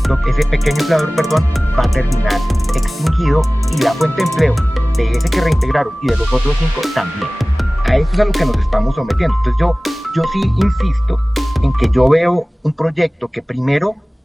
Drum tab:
HH |x-----------------------x-----------x--x--x--x--x-----------x-----------x---x---x---x-----------|x-----------------------x-----------x-----------x-----------x--x--x--x--x--x--x--x--o-----------|x-----------------------x-----------x--x--x--x--x-----------x-----------x---x---x---x-----------|x-----------------------x-----------x---x---x---x-----------x-----x-----------------------------|
SD |------------------------------------------------o-----------------------r-----------------------|------------------------------------------------o-----------------------r-----------------------|------------------------------------------------o-----------------------r-----------------------|------------r-----------------------------------o-----------------------------------------------|
BD |o-----------------------------------------------------------------------------------o-----------|o-----------------o-----------------------------------------o-----------------------------------|o-----------------------------------------------------------------------------------o-----------|o-----------------------------------------------------------o-----------------------------------|

HH |------------------------------------------------------------------------------------------------|------------------------------------------------------------------------------------------------|------------------------------------------------------------------------------------------------|------------------------------------------------------------------------------------------------|
SD |------------------------------------------------o-----------------------r-----------------------|------------------------------------------------o-----------------------r-----------------------|------------------------------------------------o-----------------------r-----------------------|------------r-----------------------------------o-----------------------------------------------|
BD |o-----------------------------------------------------------------------------------o-----------|o-----------------o-----------------------------------------o-----------------------------------|o-----------------------------------------------------------------------------------o-----------|o-----------------------------------------------------------o-----------------o-----------------|